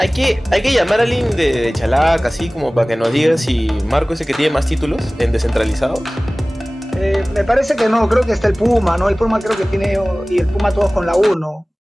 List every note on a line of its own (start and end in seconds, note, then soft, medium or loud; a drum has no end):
0.02 0.36 D2 loud
0.02 0.06 C3 medium
0.02 2.59 D3 medium
0.02 2.59 D4 medium
0.02 2.59 A4 medium
0.02 1.73 C5 medium
0.02 kick loud
0.07 closed hi-hat soft
0.13 0.17 C3 medium
0.13 closed hi-hat medium
0.24 0.30 F3 loud
0.24 cross-stick medium
0.24 closed hi-hat medium
0.24 struck metal medium
0.34 0.41 D1 loud
0.45 0.52 D2 medium
0.45 0.55 G3 medium
0.45 cross-stick medium
0.45 closed hi-hat medium
0.56 0.63 D1 medium
0.56 closed hi-hat soft
0.67 0.73 G3 loud
0.67 kick medium
0.78 closed hi-hat soft
0.83 cross-stick medium
0.88 0.92 D3 medium
0.88 clap loud
0.88 closed hi-hat medium
0.88 struck metal medium
0.99 1.09 C3 medium
0.99 cross-stick medium
0.99 closed hi-hat soft
1.10 1.36 D2 medium
1.10 1.14 G2 medium
1.10 kick soft
1.13 kick medium
1.15 kick medium
1.18 kick medium
1.21 kick loud
1.21 closed hi-hat soft
1.24 kick medium
1.26 kick medium
1.29 kick loud
1.29 cross-stick medium
1.29 closed hi-hat medium
1.34 cross-stick medium
1.37 cross-stick soft
1.40 1.49 A1 medium
1.40 cross-stick soft
1.40 closed hi-hat soft
1.53 1.57 C3 medium
1.53 cross-stick soft
1.53 closed hi-hat medium
1.56 cross-stick soft
1.59 cross-stick soft
1.61 1.74 G3 loud
1.61 cross-stick soft
1.61 closed hi-hat soft
1.75 2.09 D2 loud
1.75 1.79 C3 medium
1.75 2.60 F#4 medium
1.75 kick loud
1.75 closed hi-hat loud
1.86 1.89 C3 medium
1.86 cross-stick medium
1.86 closed hi-hat soft
1.96 2.03 F#3 loud
1.96 closed hi-hat medium
2.02 struck metal medium
2.07 2.14 D1 medium
2.07 cross-stick soft
2.07 closed hi-hat soft
2.18 2.25 D2 medium
2.18 2.27 F#3 medium
2.18 closed hi-hat loud
2.29 2.36 D1 medium
2.29 closed hi-hat soft
2.39 2.46 F#3 loud
2.39 kick medium
2.39 cross-stick medium
2.39 closed hi-hat medium
2.50 closed hi-hat soft
2.61 2.65 D3 medium
2.72 2.81 B2 medium
2.83 2.92 D3 medium
3.04 snare medium
3.15 3.21 B2 loud
3.15 high tom medium
3.26 3.30 B3 medium
3.37 3.43 B2 medium
3.37 mid tom medium
3.47 3.81 C2 loud
3.47 6.89 C3 medium
3.47 6.89 C4 medium
3.47 6.89 E4 medium
3.47 6.89 D5 medium
3.47 kick loud
3.47 closed hi-hat medium
3.58 cross-stick medium
3.69 struck metal medium
3.80 3.87 G1 loud
3.80 closed hi-hat medium
3.91 3.98 C2 medium
3.91 cross-stick medium
3.91 closed hi-hat medium
4.01 4.08 G1 medium
4.12 cross-stick medium
4.23 closed hi-hat medium
4.23 shaker medium
4.34 clap loud
4.34 closed hi-hat medium
4.34 struck metal medium
4.45 cross-stick medium
4.47 cross-stick medium
4.50 cross-stick soft
4.53 4.82 C2 medium
4.53 cross-stick soft
4.66 cross-stick medium
4.66 closed hi-hat medium
4.77 closed hi-hat medium
4.88 4.95 G1 medium
4.99 kick loud
4.99 cross-stick medium
5.01 kick medium
5.04 kick medium
5.07 kick medium
5.07 closed hi-hat medium
5.20 5.54 C2 loud
5.20 kick loud
5.20 cross-stick medium
5.20 closed hi-hat medium
5.42 struck metal soft
5.42 shaker medium
5.49 5.59 G1 loud
5.49 cross-stick medium
5.49 closed hi-hat soft
5.49 struck metal medium
5.55 closed hi-hat soft
5.55 struck metal medium
5.58 closed hi-hat soft
5.61 5.70 C2 loud
5.61 closed hi-hat soft
5.63 closed hi-hat medium
5.66 closed hi-hat medium
5.69 closed hi-hat medium
5.71 5.81 G1 medium
5.71 cross-stick medium
5.71 closed hi-hat medium
5.96 closed hi-hat medium
5.96 shaker medium
6.06 cross-stick medium
6.06 clap loud
6.17 kick loud
6.28 kick medium
6.28 cross-stick medium
6.39 kick loud
6.39 closed hi-hat medium
6.50 closed hi-hat soft
6.55 closed hi-hat soft
6.60 cross-stick medium
6.60 closed hi-hat soft
6.66 closed hi-hat soft
6.82 cross-stick soft
6.82 closed hi-hat medium
6.89 7.27 D2 loud
6.89 10.35 D3 medium
6.89 8.64 A#3 medium
6.89 8.64 A4 medium
6.89 8.64 C5 medium
6.89 kick loud
6.89 cross-stick soft
6.89 closed hi-hat medium
6.96 cross-stick soft
7.14 cross-stick soft
7.14 struck metal medium
7.17 cross-stick soft
7.20 cross-stick medium
7.22 7.32 D1 loud
7.22 cross-stick medium
7.22 closed hi-hat medium
7.36 7.43 D2 medium
7.36 cross-stick medium
7.36 closed hi-hat medium
7.47 7.54 D1 loud
7.68 closed hi-hat medium
7.68 shaker medium
7.79 cross-stick medium
7.79 clap loud
7.79 closed hi-hat medium
7.79 struck metal medium
7.90 cross-stick medium
8.01 8.27 D2 medium
8.11 closed hi-hat medium
8.22 cross-stick medium
8.22 closed hi-hat medium
8.33 8.40 A1 medium
8.44 kick loud
8.44 cross-stick soft
8.55 closed hi-hat medium
8.65 8.99 D2 loud
8.65 10.36 A3 medium
8.65 10.36 F#4 medium
8.65 10.36 D5 medium
8.65 kick loud
8.65 closed hi-hat medium
8.71 closed hi-hat soft
8.76 cross-stick medium
8.76 closed hi-hat soft
8.82 closed hi-hat soft
8.87 struck metal medium
8.87 shaker medium
8.98 9.05 D1 loud
8.98 cross-stick soft
8.98 closed hi-hat medium
9.05 9.16 D2 medium
9.05 cross-stick soft
9.12 cross-stick soft
9.19 9.26 D1 medium
9.30 cross-stick medium
9.41 closed hi-hat medium
9.41 shaker soft
9.46 shaker soft
9.52 cross-stick medium
9.52 clap loud
9.52 closed hi-hat medium
9.52 shaker medium
9.57 shaker medium
9.63 kick loud
9.73 kick medium
9.84 kick loud
9.84 cross-stick medium
9.84 closed hi-hat medium
9.95 closed hi-hat soft
10.06 10.13 C2 medium
10.06 cross-stick medium
10.27 closed hi-hat medium
10.38 10.72 C2 loud
10.38 11.34 C3 medium
10.38 11.34 C4 medium
10.38 11.34 E4 medium
10.38 11.34 D5 medium
10.38 kick loud
10.38 closed hi-hat medium
10.49 cross-stick soft
10.60 struck metal medium
10.70 10.77 G1 loud
10.70 closed hi-hat medium
10.81 10.88 C2 medium
10.81 cross-stick medium
10.81 closed hi-hat soft
10.84 closed hi-hat soft
10.87 closed hi-hat soft
10.89 10.99 G1 medium
10.89 closed hi-hat soft
11.03 cross-stick soft
11.14 closed hi-hat medium
11.14 shaker medium
11.24 clap loud
11.24 closed hi-hat medium
11.24 struck metal medium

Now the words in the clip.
Hay, que, hay que llamar a alguien de, de Chalaca, así como para que nos diga si Marco es el que tiene más títulos en descentralizados. Eh, me parece que no, creo que está el Puma, ¿no? El Puma creo que tiene, y el Puma todos con la U, ¿no?